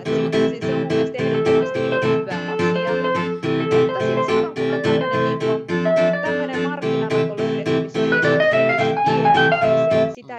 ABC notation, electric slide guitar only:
X:1
M:4/4
L:1/8
Q:"Swing" 1/4=213
K:C
V:1 name="Electric slide guitar"
z8 | z A2 c2 c A z | z A2 c2 c A z | z A2 c2 c A z |
z d2 c2 z3 | z e2 d2 z3 | z8 | z B d _e =e f g _a |
a _a g f e3 z |]